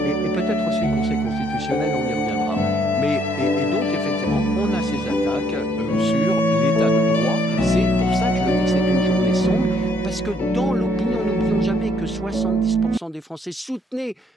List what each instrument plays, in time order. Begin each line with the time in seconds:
Already playing: grand piano D2 D4 F#4 A4, cello F#3, violin D5
0.36 violin E5
0.82 grand piano D2, cello D3, violin F#5
1.27 violin G5
1.70 grand piano D4 A4 C5, violin F#5
2.54 grand piano G2, violin E5
3.41 grand piano D4 G4 B4
3.82 violin D5
4.23 grand piano D2, violin B4
5.09 grand piano D4 G4 B4
5.91 grand piano A2, cello E3, violin C#5
6.75 grand piano A3 E4 A4
7.14 violin D5
7.57 grand piano B1, cello F#3, violin E5
8.02 violin F#5
8.47 grand piano F#3 D4 D5, violin D5
9.41 grand piano A1, violin B4
10.39 grand piano F#3 D4 D5, cello F#3, violin A4
11.37 grand piano A1
11.87 cello G3
12.33 grand piano A3 E4 C#5, cello A3
12.84 cello B3